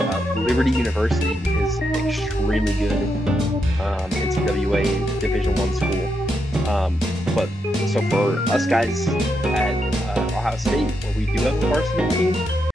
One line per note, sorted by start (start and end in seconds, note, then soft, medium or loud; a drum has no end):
0.00 0.11 G#3 medium
0.00 0.11 C4 medium
0.00 0.12 D4 medium
0.00 0.34 C#5 medium
0.11 0.46 F2 medium
0.11 ride medium
0.37 0.70 A#4 medium
0.48 0.82 D2 medium
0.48 cross-stick medium
0.48 hi-hat pedal soft
0.48 ride medium
0.72 0.85 A#4 medium
0.72 snare soft
0.72 ride soft
0.85 1.30 D#2 medium
0.85 ride medium
1.11 1.21 D#3 medium
1.11 1.21 G3 medium
1.11 1.21 C#4 medium
1.11 1.21 F4 medium
1.21 1.32 A4 medium
1.21 hi-hat pedal medium
1.21 ride medium
1.33 1.44 F2 medium
1.45 1.57 D2 medium
1.45 1.79 G4 medium
1.45 kick medium
1.45 ride medium
1.58 2.27 A#1 medium
1.81 2.19 D#4 medium
1.94 cross-stick medium
1.94 hi-hat pedal medium
1.94 ride medium
2.17 2.51 G4 medium
2.17 ride soft
2.30 2.99 G1 medium
2.30 ride medium
2.53 2.91 D#4 medium
2.67 hi-hat pedal medium
2.67 ride medium
2.90 3.01 G#3 medium
2.90 3.02 C4 medium
2.90 3.59 D4 medium
2.90 3.02 D4 medium
2.90 ride soft
3.02 3.58 A#1 medium
3.02 high tom soft
3.15 high tom medium
3.27 3.38 G#3 medium
3.27 3.38 C4 medium
3.27 3.38 D4 medium
3.27 floor tom medium
3.39 snare soft
3.39 hi-hat pedal soft
3.62 3.69 A#1 soft
3.62 kick medium
3.62 crash medium
3.75 3.97 D#2 medium
3.98 4.05 D#2 soft
3.98 ride soft
4.11 4.47 C#2 medium
4.11 snare medium
4.11 hi-hat pedal soft
4.11 ride medium
4.16 4.70 F#4 medium
4.35 4.47 D#3 medium
4.35 4.48 G3 medium
4.35 4.48 C#4 medium
4.35 4.48 F4 medium
4.35 ride soft
4.47 4.83 C2 medium
4.47 ride medium
4.73 4.84 D#3 medium
4.73 4.84 G3 medium
4.73 4.84 C#4 medium
4.73 4.84 F4 medium
4.73 5.19 G4 medium
4.83 5.19 A#1 medium
4.83 snare medium
4.83 hi-hat pedal medium
4.83 ride medium
5.07 snare soft
5.07 ride soft
5.20 5.55 G1 medium
5.20 ride soft
5.25 5.79 F#4 medium
5.44 kick soft
5.44 ride soft
5.56 5.92 C2 medium
5.56 snare medium
5.56 hi-hat pedal medium
5.56 ride medium
5.80 5.92 D#3 medium
5.80 5.93 G3 medium
5.80 5.93 C#4 medium
5.80 5.93 F4 medium
5.80 6.27 G4 medium
5.80 ride soft
5.92 6.28 A#1 medium
5.92 ride medium
6.28 6.64 C#2 medium
6.28 snare medium
6.28 hi-hat pedal soft
6.28 ride medium
6.53 6.65 D#3 medium
6.53 6.66 G3 medium
6.53 6.66 C#4 medium
6.53 6.66 F4 medium
6.53 snare soft
6.65 7.00 D#2 medium
6.65 ride soft
7.01 7.37 F2 medium
7.01 snare medium
7.01 hi-hat pedal medium
7.01 ride medium
7.14 snare soft
7.26 7.38 D#3 medium
7.26 7.38 G3 medium
7.26 7.38 C#4 medium
7.26 7.38 F4 medium
7.26 snare soft
7.38 7.74 G2 medium
7.38 ride medium
7.64 7.76 G#4 medium
7.74 8.10 G#2 medium
7.74 snare medium
7.74 hi-hat pedal medium
7.74 ride medium
7.79 8.00 G4 medium
7.98 8.12 F4 medium
7.98 ride soft
8.10 8.46 A#2 medium
8.10 8.32 D#3 medium
8.10 8.33 G3 medium
8.10 8.33 C#4 medium
8.10 8.33 F4 medium
8.10 8.35 G4 medium
8.10 ride medium
8.37 8.48 A#3 medium
8.46 8.82 G2 medium
8.46 snare medium
8.46 hi-hat pedal medium
8.46 ride medium
8.52 8.73 C#4 medium
8.70 8.84 F4 medium
8.70 ride soft
8.82 9.19 F2 medium
8.82 ride medium
8.88 9.09 G4 medium
9.07 9.18 D#3 medium
9.07 9.19 G3 medium
9.07 9.19 C#4 medium
9.07 9.19 F4 medium
9.07 9.21 G#4 medium
9.19 9.55 C#2 medium
9.19 snare medium
9.19 hi-hat pedal medium
9.19 ride medium
9.24 9.45 C5 medium
9.43 9.90 G#3 medium
9.43 9.90 C4 medium
9.43 9.91 F#4 medium
9.43 9.57 G#4 medium
9.43 9.91 A#4 medium
9.43 ride soft
9.56 9.91 C2 medium
9.56 ride medium
9.60 9.81 F#4 medium
9.82 9.89 A#4 medium
9.92 10.27 B1 medium
9.92 snare medium
9.92 hi-hat pedal medium
9.92 ride medium
10.16 10.27 G#3 medium
10.16 10.28 C4 medium
10.16 10.28 F#4 medium
10.16 10.28 A#4 medium
10.16 ride soft
10.28 10.64 A#1 medium
10.28 ride medium
10.52 ride soft
10.65 11.00 F#1 medium
10.65 10.87 G#3 medium
10.65 10.87 C4 medium
10.65 10.87 F#4 medium
10.65 10.88 A#4 medium
10.65 snare medium
10.65 hi-hat pedal soft
10.65 ride medium
10.89 ride soft
11.01 11.36 G#1 medium
11.01 ride medium
11.28 11.39 G4 medium
11.37 11.72 A1 medium
11.37 snare medium
11.37 hi-hat pedal soft
11.37 ride medium
11.42 11.63 G#4 medium
11.61 11.73 G#3 medium
11.61 11.73 C4 medium
11.61 11.74 F#4 medium
11.61 11.74 A#4 medium
11.61 ride soft
11.74 12.09 A#1 medium
11.74 11.98 C5 medium
11.74 ride medium
11.98 12.09 G#3 medium
11.98 12.09 C4 medium
11.98 12.10 D#4 medium
11.98 12.10 F#4 medium
11.98 12.10 A#4 medium
12.10 12.45 F2 medium
12.10 12.34 F#4 medium
12.10 snare medium
12.10 hi-hat pedal soft
12.10 ride medium
12.34 12.46 A#4 medium
12.34 snare soft
12.34 ride soft
12.46 12.71 D#2 medium
12.46 12.71 C5 medium
12.46 ride medium